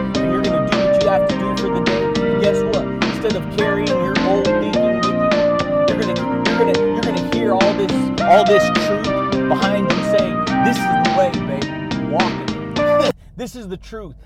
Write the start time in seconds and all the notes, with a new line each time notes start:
Already playing: C3 G3 A#3 D#4
0.14 C3 D#4 D#5, kick, closed hi-hat
0.43 C2 A#3, closed hi-hat
0.72 C2 D#4 D5, snare, closed hi-hat
1.00 A#1 A#3, kick, closed hi-hat
1.29 C2 C3 D#4 C5, kick, closed hi-hat
1.57 A#3 A#4, closed hi-hat
1.73 A#1
1.86 G1 D#4, snare, closed hi-hat
2.15 A#1 G3, kick, closed hi-hat
2.43 G1 D#4, kick, closed hi-hat
2.72 C2 A#3, kick, closed hi-hat
3.01 D#4, snare, closed hi-hat
3.30 G#1 A#3, kick, closed hi-hat
3.58 A#1 A#2 D4 D5, kick, closed hi-hat
3.87 C4 C5, closed hi-hat
4.02 G#1
4.15 F2 D4, snare, closed hi-hat
4.45 G#2 F3 C5, kick, closed hi-hat
4.73 A#2 C4 D#5, kick, closed hi-hat
5.02 A#1 C4, closed hi-hat
5.31 A#1 D4 D5, snare, closed hi-hat
5.59 G#1 C4, kick, closed hi-hat
5.88 A#1 A#2 D4 C5, kick, closed hi-hat
6.02 closed hi-hat
6.16 C4 A#4, closed hi-hat
6.32 A#1
6.45 F2 D4, snare, closed hi-hat
6.74 G2 F3, kick, closed hi-hat
7.03 F2 D4, kick, closed hi-hat
7.17 closed hi-hat
7.32 A#2 C4, kick, closed hi-hat
7.60 A#1 D4, snare, closed hi-hat
7.89 C2 C4, kick, snare, closed hi-hat
8.18 C2 C3 D#4 F5, kick, closed hi-hat
8.46 A#3 D#5, closed hi-hat
8.62 A#1
8.75 G1 D#4, snare, closed hi-hat
9.04 C2 G3 D5, kick, closed hi-hat
9.32 C3 D#4 C5, kick, closed hi-hat
9.60 C2 A#3, closed hi-hat
9.90 C2 D#4 D#5, snare, closed hi-hat
10.18 A#1 A#3, kick, closed hi-hat
10.46 C2 C3 D#4 G5, kick, closed hi-hat
10.75 A#3 G5, closed hi-hat
10.91 A#1
11.03 G1 D#4, snare, closed hi-hat
11.32 A#1 G3, kick, closed hi-hat
11.62 G1 D#4, kick, closed hi-hat
11.91 C2 A#3, kick, closed hi-hat
12.19 D#4, snare, closed hi-hat
12.48 G#1 A#3, kick, closed hi-hat
12.76 A#1 A#2 D4 D5, kick, closed hi-hat
13.05 C4, closed hi-hat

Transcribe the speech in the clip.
and you're going to do what you have to do for the day. And guess what? Instead of carrying your old thinking with you, you're going to you're going to you're going to hear all this all this truth behind you saying, This is the way, baby. Walk in it. this is the truth.